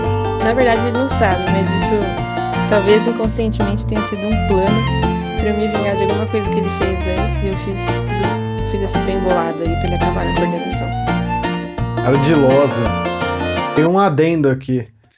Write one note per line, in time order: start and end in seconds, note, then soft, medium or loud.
0.00 0.55 A#3 medium
0.00 0.76 A4 medium
0.05 0.75 G1 medium
0.05 0.73 G2 medium
0.24 0.59 G4 medium
0.40 0.75 A2 loud
0.40 0.91 G3 medium
0.40 0.50 A#3 medium
0.40 0.50 G4 medium
0.40 0.50 D5 medium
0.40 0.51 G5 loud
0.60 1.08 G4 medium
0.75 1.10 G2 medium
0.75 0.85 A#3 medium
0.75 1.11 D4 medium
0.75 0.85 G4 loud
0.75 0.86 D5 medium
0.75 0.86 G5 loud
0.95 1.11 A#4 medium
1.10 1.34 F1 medium
1.10 1.79 F2 medium
1.10 1.62 C4 medium
1.10 1.33 F5 medium
1.31 1.46 F4 medium
1.31 1.49 G5 loud
1.46 1.77 G1 medium
1.46 1.80 F3 medium
1.46 1.81 A3 medium
1.46 1.56 C4 medium
1.46 1.81 C4 loud
1.46 1.57 F4 medium
1.46 1.66 F4 medium
1.46 1.82 F4 loud
1.46 1.57 C5 medium
1.46 1.65 A5 medium
1.46 1.57 A5 loud
1.66 2.01 F4 medium
1.66 1.84 A#5 loud
1.81 2.12 A1 medium
1.81 2.16 F3 medium
1.81 2.16 A3 medium
1.81 1.92 C4 medium
1.81 2.17 C4 medium
1.81 2.16 C4 medium
1.81 1.92 F4 medium
1.81 2.17 F4 medium
1.81 1.92 C5 medium
1.81 2.02 A5 loud
1.81 1.92 A5 medium
2.01 2.36 F4 medium
2.01 2.20 G5 medium
2.17 2.88 A#1 medium
2.17 2.86 A#2 medium
2.17 2.51 A#3 medium
2.17 2.38 F5 medium
2.37 2.85 F4 medium
2.37 2.55 F#5 medium
2.52 2.87 F3 medium
2.52 3.04 A#3 medium
2.52 2.63 A#3 medium
2.52 2.88 A#3 loud
2.52 2.88 D4 loud
2.52 2.63 F4 medium
2.52 2.88 F4 loud
2.52 2.64 D5 loud
2.52 2.72 G5 medium
2.52 2.64 A#5 medium
2.72 3.21 A#4 medium
2.72 2.88 A5 medium
2.87 3.23 F3 medium
2.87 2.98 A#3 medium
2.87 3.23 A#3 medium
2.87 3.23 D4 medium
2.87 3.24 F4 medium
2.87 2.99 F4 medium
2.87 3.24 F4 loud
2.87 2.99 D5 medium
2.87 2.99 A#5 loud
2.87 3.01 A#5 medium
3.08 3.24 A#3 medium
3.24 3.94 A#1 medium
3.24 3.92 A#2 loud
3.60 3.94 A2 medium
3.60 3.69 A#3 medium
3.60 3.69 D4 medium
3.60 3.69 F4 medium
3.95 4.30 G2 medium
3.95 4.04 A#3 medium
3.95 4.04 D4 medium
3.95 4.05 F4 medium
3.95 4.14 D5 medium
4.16 4.33 D#5 medium
4.31 4.54 F1 medium
4.31 4.99 F2 medium
4.31 4.53 F5 loud
4.51 4.68 A5 loud
4.66 4.97 C2 medium
4.66 4.86 F3 medium
4.66 4.86 A3 loud
4.66 4.75 C4 medium
4.66 4.86 C4 loud
4.66 4.76 F4 medium
4.66 4.86 F4 medium
4.66 4.88 C6 loud
4.87 5.03 C4 medium
4.87 5.02 F4 medium
4.87 5.04 A#5 loud
5.02 5.32 D2 medium
5.02 5.37 F3 medium
5.02 5.37 A3 loud
5.02 5.11 C4 medium
5.02 5.37 C4 loud
5.02 5.11 F4 medium
5.02 5.37 F4 loud
5.02 5.22 A5 medium
5.23 5.40 G5 medium
5.37 6.08 D#2 medium
5.37 6.06 D#3 medium
5.37 5.75 F5 medium
5.74 6.08 A2 medium
5.74 5.83 A#3 medium
5.74 5.83 D#4 medium
5.74 5.83 G4 medium
5.74 5.92 C5 medium
5.92 6.10 A4 loud
6.09 6.44 G2 medium
6.09 6.18 A#3 medium
6.09 6.18 D#4 medium
6.09 6.18 G4 medium
6.09 6.29 A#4 medium
6.29 6.46 G4 medium
6.44 6.68 F2 medium
6.44 6.81 F2 medium
6.44 6.64 A4 medium
6.65 6.83 G4 medium
6.80 7.11 D2 medium
6.80 7.15 G2 loud
6.80 6.89 C4 medium
6.80 6.90 F4 medium
6.80 7.02 F4 medium
7.01 7.19 D#4 medium
7.16 7.46 C2 medium
7.16 7.50 A2 medium
7.16 7.25 C4 medium
7.16 7.37 F4 medium
7.16 7.26 F4 medium
7.35 7.54 D#4 medium
7.52 8.22 A#1 loud
7.52 7.87 A#2 medium
7.52 7.72 D4 medium
7.73 7.90 F4 medium
7.87 8.22 A#2 loud
7.87 7.97 A#3 medium
7.87 7.96 A#3 medium
7.87 7.96 D4 medium
7.87 7.97 F4 medium
7.87 7.96 F4 medium
7.87 8.07 A#4 loud
7.87 7.97 D5 medium
7.87 7.98 A#5 medium
8.09 8.26 G#4 medium
8.23 8.57 A2 medium
8.23 8.33 A#3 medium
8.23 8.32 A#3 soft
8.23 8.32 D4 medium
8.23 8.33 F4 medium
8.23 8.32 F4 medium
8.23 9.30 A4 medium
8.23 8.33 D5 medium
8.23 8.33 A#5 loud
8.58 9.28 G1 medium
8.58 9.26 G2 medium
8.93 9.28 G3 loud
8.93 9.04 A#3 medium
8.93 9.28 A#3 loud
8.93 9.03 A#3 medium
8.93 9.28 D4 loud
8.93 9.03 D4 medium
8.93 9.04 G4 medium
8.93 9.03 G4 medium
8.93 9.29 G4 loud
8.93 9.04 D5 medium
8.93 9.04 G5 loud
9.29 9.49 G3 medium
9.29 9.39 A#3 medium
9.29 9.49 A#3 loud
9.29 9.39 A#3 medium
9.29 9.49 D4 medium
9.29 9.39 D4 medium
9.29 9.40 G4 loud
9.29 9.48 G4 loud
9.29 9.39 G4 medium
9.29 9.40 D5 medium
9.29 9.40 G5 loud
9.49 9.65 D4 medium
9.49 9.64 G4 medium
9.65 10.35 F1 medium
9.65 10.33 F2 medium
9.65 9.86 F5 medium
9.85 10.03 G5 loud
10.00 10.19 F3 medium
10.00 10.20 A3 loud
10.00 10.10 C4 medium
10.00 10.20 C4 loud
10.00 10.11 F4 medium
10.00 10.10 F4 medium
10.00 10.19 F4 loud
10.00 10.11 C5 medium
10.00 10.20 A5 medium
10.00 10.11 A5 medium
10.20 10.35 C4 medium
10.20 10.35 F4 medium
10.20 10.38 A#5 loud
10.35 10.55 F3 medium
10.35 10.55 A3 medium
10.35 10.46 C4 medium
10.35 10.45 C4 medium
10.35 10.55 C4 loud
10.35 10.46 F4 loud
10.35 10.45 F4 medium
10.35 10.55 F4 medium
10.35 10.47 C5 medium
10.35 10.56 A5 loud
10.35 10.47 A5 medium
10.56 10.72 C4 medium
10.56 10.71 F4 medium
10.56 10.74 G5 medium
10.71 11.42 A#1 medium
10.71 11.40 A#2 medium
10.71 10.94 F5 medium
10.92 11.10 F#5 medium
11.07 11.41 F3 medium
11.07 11.17 A#3 medium
11.07 11.16 A#3 medium
11.07 11.42 A#3 medium
11.07 11.16 D4 medium
11.07 11.42 D4 loud
11.07 11.18 F4 medium
11.07 11.16 F4 medium
11.07 11.42 F4 loud
11.07 11.18 D5 medium
11.07 11.26 G5 medium
11.07 11.18 A#5 medium
11.27 11.42 A5 loud
11.43 11.62 F3 medium
11.43 11.53 A#3 medium
11.43 11.52 A#3 medium
11.43 11.62 A#3 medium
11.43 11.52 D4 medium
11.43 11.62 D4 loud
11.43 11.53 F4 loud
11.43 11.52 F4 medium
11.43 11.62 F4 medium
11.43 11.53 D5 medium
11.43 11.55 A#5 medium
11.43 11.54 A#5 loud
11.63 11.79 D4 soft
11.63 11.78 F4 medium
11.78 12.48 A#1 loud
11.78 12.47 A#2 medium
11.78 12.13 A#3 medium
11.97 12.50 F4 medium
12.13 12.48 D3 medium
12.13 12.85 A#3 medium
12.13 12.48 A#3 loud
12.13 12.24 C4 medium
12.13 12.48 C4 loud
12.13 12.24 F4 medium
12.13 12.49 F4 loud
12.13 12.24 D5 medium
12.13 12.25 A#5 loud
12.34 13.21 A#4 medium
12.49 12.83 D3 medium
12.49 12.84 A#3 medium
12.49 12.84 C4 loud
12.49 12.60 C4 loud
12.49 12.60 F4 medium
12.49 12.84 F4 loud
12.49 13.04 F4 medium
12.49 12.72 C5 medium
12.49 12.60 D5 medium
12.49 12.60 A#5 loud
12.70 13.40 D4 medium
12.70 12.88 C#5 medium
12.85 13.55 F2 medium
12.85 13.53 F2 medium
12.85 13.87 A#3 medium
12.85 13.07 D5 loud
13.05 13.56 F4 medium
13.05 13.23 C5 medium
13.20 13.40 D3 medium
13.20 13.40 A#3 loud
13.20 13.31 C4 medium
13.20 13.40 C4 loud
13.20 13.31 F4 medium
13.20 13.39 F4 loud
13.20 13.76 A#4 medium
13.20 13.31 D5 medium
13.20 13.40 D5 medium
13.20 13.31 A#5 loud
13.40 13.55 C4 medium
13.40 13.87 D4 medium
13.40 13.55 F4 medium
13.40 13.58 D#5 loud
13.56 13.75 D3 medium
13.56 13.75 A#3 loud
13.56 13.67 C4 medium
13.56 13.76 C4 loud
13.56 13.87 F4 medium
13.56 13.75 F4 medium
13.56 13.67 F4 medium
13.56 13.79 D5 medium
13.56 13.67 D5 loud
13.56 13.67 A#5 loud
13.76 13.87 C4 medium
13.76 13.87 F4 medium
13.76 13.87 A#4 medium
13.76 13.87 D#5 medium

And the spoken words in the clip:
Na verdade, ele não sabe, mas isso talvez inconscientemente tenha sido um plano para eu me vingar de alguma coisa que ele fez antes e eu fiz tudo, fiz esse bem bolado aí para ele acabar na coordenação. Ardilosa. Tem um adendo aqui.